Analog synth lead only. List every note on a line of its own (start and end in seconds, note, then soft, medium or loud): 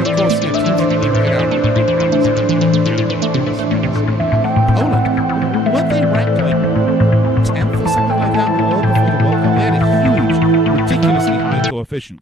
0.05 0.56 D5 loud
0.54 0.80 E5 loud
0.79 3.47 C5 loud
4.19 4.42 E5 loud
4.44 4.78 G5 loud
4.78 4.93 F#5 loud
4.93 5.42 F#5 loud
5.66 5.92 E5 loud
5.90 6.40 D5 loud
6.39 6.63 C5 loud
6.63 7.57 C5 loud
7.85 8.11 A5 loud
8.10 8.36 G5 loud
8.34 8.85 A5 loud
8.83 9.33 G5 loud
9.32 9.82 F#5 loud
9.81 10.29 E5 medium
11.03 11.53 F#5 loud
11.52 11.71 G5 loud